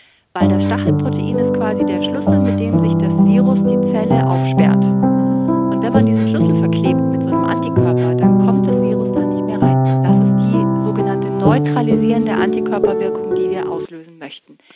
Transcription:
0.41 G2
0.87 D3
1.33 B3
1.79 D4
2.27 G2
2.73 E3
3.18 G3
3.65 B3
4.10 C3
4.57 G3
5.03 C4
5.48 E4
5.94 A2
6.40 E3
6.85 C4
7.32 E4
7.76 B2
8.22 G3
8.68 B3
9.15 D4
9.62 C3
10.08 G3
10.53 E4
10.99 G4
11.45 D3
11.91 A3
12.37 F#4
12.83 A4
13.31 F#4

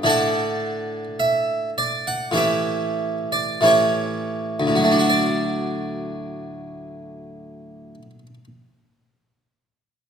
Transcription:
0.03 A2 D3 D4 A4
0.09 F#5
1.20 E5
1.78 D5
2.07 F#5
2.31 A2 E3 C#4 G4
2.37 E5
3.32 D5
3.61 A2 E3 C#4 G4
3.67 C#5
4.60 D2
4.67 A2
4.75 F#3
4.84 A3
4.91 D4
4.99 F#4
5.10 D5

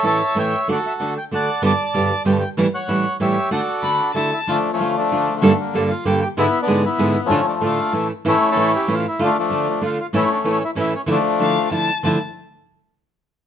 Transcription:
Already playing: A4
0.03 A2 E3 A3 C#4 E4 C#5 E5 A5
0.35 A2 E3 A3 C#4 E4 G5
0.39 C#5 E5
0.68 D3 A3 D4 F#4 D5
0.72 A4
0.86 E5
1.00 D3 A3 D4 F#4 F#5
1.18 G5
1.31 D3 A3 D4 F#4 D5 F#5 A5
1.62 G2 B2 D3 G3 B3 G4 A5
1.66 D5
1.94 G2 B2 D3 G3 B3 G4
2.25 G2 B2 D3 G3 B3 G4 G5
2.32 A5
2.40 G5
2.57 A2 E3 G3 C#4 E4
2.74 C#5 F#5
2.88 A2 E3 G3 C#4 E4
3.20 A2 E3 G3 C#4 E4 G4 C#5 E5
3.51 D3 A3 D4 F#4 A4 D5
3.82 D3 A3 D4 F#4 B5
4.00 D4
4.14 D3 A3 D4 E4 F#4 A5
4.33 E4
4.47 D3 F3 A3 D4 F4
4.73 F3 A3 C#4
4.79 D3 A3 D4 F4
4.97 F3 A3 D4
5.12 D3 A3 D4 F4
5.36 D3 A3
5.42 G2 D3 G3 A#3 D4 A4
5.60 A#3
5.74 G2 D3 G3 A#3 D4 A4
5.90 F4
6.05 G2 D3 G3 A#3 D4 G4 A4
6.21 G4
6.37 G#2 D3 G#3 B3 E4 G#4
6.62 B3 D4
6.67 G#2 D3 G#3 B3 E4 G#4
6.85 B3 E4
6.98 G#2 D3 G#3 B3 E4 G#4
7.26 F3 A3 C#4
7.30 A2 D3 A3 D4 F4
7.48 D4
7.61 A2 D3 A3 D4 F4
7.65 F4
7.93 A2 E3 A3 C#4 E4
8.25 A2 E3 A3 C#4 E4
8.51 C#4 E4 A4
8.56 A2 E3 A3 C#4 E4
8.76 G4
8.88 A2 E3 A3 C#4 E4
8.93 F4
9.08 E4
9.19 D3 A3 D4 F4
9.23 A3 D4 F4
9.38 F3 A3 D4
9.50 D3 A3 D4 F4
9.70 D4
9.81 D3 A3 D4 F4
9.85 F4
10.00 F4
10.13 A2 E3 A3 C#4 E4
10.32 D4
10.44 A2 E3 A3 C#4 E4
10.49 C#4
10.65 E4
10.75 A2 E3 A3 C#4 E4
10.80 E4
10.95 C#4
11.06 D3 F3 A3 D4 E4
11.11 D4
11.39 D3 F3 A3 D4 E4 F5
11.71 D3 F3 A3 D4 E4 A5
12.03 D3 F3 A3 D4 E4 A5

